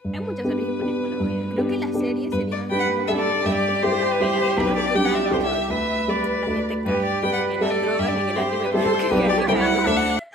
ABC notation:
X:1
M:3/4
L:1/16
Q:1/4=159
K:G
V:1 name="Violin"
B12- | B8- B2 z2 | B2 d2 g f3 e d3 | e d3 c3 B c4 |
B2 d2 g f e d c e3 | e4 d6 z2 | B2 d2 g f3 e d3 | e d3 c3 B c4 |
B2 d2 g f3 e f3 |]
V:2 name="Cello"
z12 | z12 | z4 B4 A4 | G12- |
G4 G8 | B8- B2 z2 | G4 B4 A4 | G8 A4 |
G4 E4 D4 |]
V:3 name="Grand piano"
G,,4 [B,DG]4 [B,DG]4 | G,,4 [B,DG]4 [B,DG]4 | G,,4 [G,DG]4 [G,DG]4 | G,,4 [G,EG]4 [G,EG]4 |
B,,,4 [G,DG]4 [C,,G,EA]4 | D,,4 [G,GB]4 [D,,A,Fd]4 | G,,4 [G,Gd]4 [G,Gd]4 | G,,4 [G,Ge]4 [G,Ge]4 |
[B,,,G,Gd]4 [C,,A,Ec]4 [D,,A,Dc]4 |]